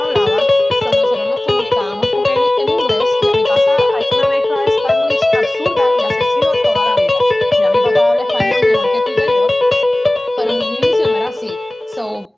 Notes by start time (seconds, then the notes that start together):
Already playing: B4
0.16 G#4
0.27 A4
0.38 C#5
0.49 C#5
0.71 B4
0.81 A4
0.93 C#5
1.04 B4
1.14 C#5
1.37 A4
1.49 G#4
1.59 A4
1.72 B4
1.81 G#4
2.03 B4
2.13 G#4
2.25 C#5
2.36 B4
2.58 G#4
2.68 A4
2.78 B4
2.89 A4
3.00 B4
3.22 G#4
3.34 A4
3.45 C#5
3.56 C#5
3.78 B4
3.89 A4
4.01 C#5
4.12 B4
4.23 C#5
4.44 A4
4.56 G#4
4.67 A4
4.78 B4
4.89 E5
5.10 C#5
5.22 E5
5.33 A4
5.43 C#5
5.55 A4
5.66 C#5
5.77 B4
5.99 C#5
6.10 A4
6.21 B4
6.42 C#5
6.54 B4
6.64 D5
6.75 B4
6.97 D5
7.09 C#5
7.20 B4
7.30 A4
7.41 B4
7.52 D5
7.74 B4
7.86 A4
7.95 D5
8.19 B4
8.30 D5
8.40 G4
8.51 B4
8.62 A4
8.74 C#5
8.84 B4
9.06 C#5
9.17 A4
9.28 B4
9.49 C#5
9.61 B4
9.71 C#5
9.83 B4
10.06 D5
10.16 C#5
10.28 B4
10.38 A4
10.49 B4
10.61 C#5
10.83 B4
10.93 A4
11.05 A4